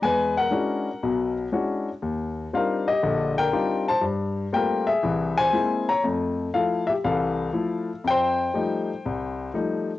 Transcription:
0.02 0.46 E2 medium
0.02 0.46 G#3 medium
0.02 0.35 B4 medium
0.02 0.37 G#5 loud
0.38 1.34 A#4 medium
0.38 1.33 F#5 medium
0.51 0.87 G#3 soft
0.51 0.88 C#4 medium
0.51 0.87 D4 medium
0.51 0.88 E4 soft
0.51 0.88 F#4 medium
1.03 1.47 B1 medium
1.03 1.47 B2 medium
1.52 1.88 G#3 soft
1.52 1.88 C#4 medium
1.52 1.88 D4 soft
1.52 1.88 E4 soft
1.52 1.88 F#4 medium
2.02 2.46 D#2 medium
2.53 2.88 G3 medium
2.53 2.88 C4 soft
2.53 2.89 D4 soft
2.53 2.89 D#4 soft
2.53 2.89 F4 medium
2.53 2.86 A#4 medium
2.53 2.88 F5 medium
2.88 3.34 G4 medium
2.88 3.34 D#5 medium
3.03 3.47 A#1 medium
3.03 3.47 D3 medium
3.38 3.84 A#4 medium
3.38 3.84 G5 loud
3.53 3.88 G3 soft
3.53 3.88 C4 soft
3.53 3.88 D4 medium
3.53 3.89 D#4 soft
3.53 3.88 F4 medium
3.88 4.03 C5 medium
3.88 4.03 A5 medium
4.01 4.46 G2 medium
4.52 4.88 G3 medium
4.52 4.88 A3 soft
4.52 4.88 A#3 soft
4.52 4.88 C4 soft
4.52 4.88 F4 medium
4.52 4.86 A#4 medium
4.52 4.88 G5 medium
4.87 5.34 G#4 medium
4.87 5.38 E5 medium
5.03 5.47 C2 medium
5.03 5.47 E3 medium
5.37 5.84 C5 medium
5.37 5.89 G#5 loud
5.53 5.89 G#3 medium
5.53 5.89 A#3 soft
5.53 5.89 C4 soft
5.53 5.89 E4 medium
5.89 6.04 C#5 medium
5.89 6.03 A#5 medium
6.03 6.47 F2 medium
6.03 6.47 A3 medium
6.54 6.89 F3 medium
6.54 6.89 A3 soft
6.54 6.89 E4 medium
6.54 6.86 A4 medium
6.54 6.85 F5 medium
6.87 6.95 G4 medium
6.87 6.92 E5 medium
7.04 7.48 C2 medium
7.04 7.48 E3 medium
7.04 8.02 A4 medium
7.04 8.01 F5 medium
7.53 7.89 F3 medium
7.53 7.89 A3 medium
7.53 7.89 E4 medium
8.04 8.48 F2 medium
8.04 9.52 G5 loud
8.10 9.54 C5 medium
8.54 8.90 F3 medium
8.54 8.89 G3 soft
8.54 8.90 A3 medium
8.54 8.90 D#4 medium
9.05 9.49 C2 medium
9.54 9.90 F3 medium
9.54 9.90 G3 soft
9.54 9.90 A3 medium
9.54 9.90 D#4 medium

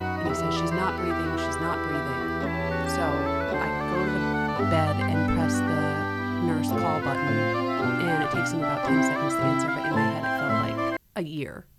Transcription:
0.00 0.26 F#2 soft
0.00 0.30 F#2 soft
0.00 0.24 B3 soft
0.00 0.28 D#4 soft
0.00 0.30 F#4 medium
0.00 0.25 A4 soft
0.00 0.16 F#5 medium
0.00 2.42 B5 soft
0.17 0.29 D#5 medium
0.25 3.49 E2 soft
0.25 2.40 B3 soft
0.25 2.40 G4 soft
0.25 0.58 E5 medium
0.30 3.49 E2 soft
0.30 2.46 E4 soft
0.30 1.36 G4 medium
0.57 0.70 D5 medium
0.71 0.85 C5 medium
0.84 0.97 B4 medium
0.98 1.12 A4 medium
1.11 1.27 G4 medium
1.26 1.37 F#4 soft
1.38 1.64 E4 soft
1.38 2.48 G4 medium
1.65 1.73 D4 soft
1.93 2.01 E4 soft
2.18 2.26 F#4 soft
2.41 3.47 A3 soft
2.41 3.48 C#4 soft
2.41 3.49 E4 soft
2.46 3.52 C#4 soft
2.46 2.71 E4 medium
2.46 2.99 G4 medium
2.46 3.52 A5 soft
2.71 2.85 F#4 medium
2.86 3.28 G4 medium
3.00 3.54 E4 medium
3.27 3.42 A4 medium
3.41 3.53 B4 medium
3.49 4.55 A3 soft
3.49 4.56 D4 soft
3.49 4.56 F#4 soft
3.53 4.60 D2 medium
3.53 4.56 D2 soft
3.53 4.60 D4 soft
3.53 4.58 A4 medium
3.53 3.82 C5 medium
3.53 4.60 F#5 soft
3.81 3.97 D5 medium
3.95 4.09 C5 medium
4.08 4.33 B4 medium
4.34 4.47 F#5 medium
4.48 4.61 D5 medium
4.56 6.71 G2 soft
4.56 6.69 B3 soft
4.56 6.69 D4 soft
4.56 6.70 G4 soft
4.56 5.12 G4 medium
4.56 4.86 E5 medium
4.60 6.71 G2 soft
4.60 6.71 B3 soft
4.60 6.71 G5 soft
4.87 4.93 D5 medium
5.01 5.07 C5 medium
5.13 6.19 D4 medium
5.13 5.27 B4 medium
5.28 5.34 A4 medium
5.40 5.55 G4 medium
5.54 5.69 F#4 medium
5.67 6.47 G4 medium
6.19 6.47 E4 soft
6.48 6.75 D4 medium
6.69 7.76 A3 soft
6.69 7.77 C4 soft
6.69 7.77 F4 soft
6.74 7.19 A2 soft
6.74 7.19 A2 medium
6.74 7.01 C4 soft
6.74 8.35 F4 medium
6.74 7.00 A4 medium
6.74 7.00 F5 medium
7.01 7.28 C4 soft
7.01 7.15 B4 medium
7.01 7.26 F5 medium
7.16 7.54 C5 medium
7.27 7.72 A2 medium
7.27 7.72 A2 soft
7.27 7.55 C4 soft
7.27 7.53 F5 soft
7.54 7.82 C4 soft
7.54 7.61 D5 medium
7.54 7.81 F5 soft
7.69 7.81 E5 medium
7.77 8.25 B2 soft
7.77 8.26 B2 medium
7.77 8.84 D4 soft
7.77 8.84 G4 soft
7.77 8.06 G5 medium
7.82 8.07 D4 soft
7.82 8.09 F5 medium
8.07 8.34 D4 soft
8.07 8.33 G5 soft
8.07 8.26 G5 medium
8.24 8.35 D5 medium
8.34 8.80 B2 medium
8.34 8.79 B2 soft
8.34 8.88 D4 medium
8.34 8.61 D4 soft
8.34 8.48 F5 medium
8.34 8.60 G5 soft
8.61 8.89 D4 soft
8.61 8.75 E5 medium
8.61 8.86 G5 medium
8.76 8.89 D5 medium
8.83 9.90 C4 soft
8.83 9.91 E4 soft
8.83 9.92 G4 soft
8.88 9.33 C3 medium
8.88 9.33 C3 soft
8.88 9.15 E4 medium
8.88 9.94 E4 medium
8.88 9.18 C5 medium
8.88 9.13 G5 medium
9.14 9.42 E4 soft
9.14 9.29 D5 medium
9.14 9.40 G5 medium
9.30 9.68 E5 medium
9.42 9.87 C3 soft
9.42 9.88 C3 medium
9.42 9.69 E4 soft
9.42 9.66 G5 soft
9.67 9.95 E4 soft
9.67 9.75 F5 medium
9.67 9.95 G5 soft
9.84 9.90 G5 medium
9.91 10.97 C4 soft
9.91 10.97 E4 soft
9.91 10.97 C5 soft
9.91 10.21 C6 medium
9.96 10.41 A2 soft
9.96 10.41 A2 medium
9.96 10.97 C4 medium
9.96 10.22 E4 medium
9.96 10.09 A5 medium
10.22 10.50 E4 soft
10.22 10.37 G5 medium
10.22 10.49 C6 medium
10.38 10.49 F5 medium
10.49 10.94 A2 soft
10.49 10.95 A2 medium
10.49 10.77 E4 medium
10.49 10.62 E5 medium
10.49 10.76 C6 medium
10.77 10.97 E4 soft
10.77 10.91 D5 medium
10.77 10.97 C6 soft
10.92 10.97 C5 medium

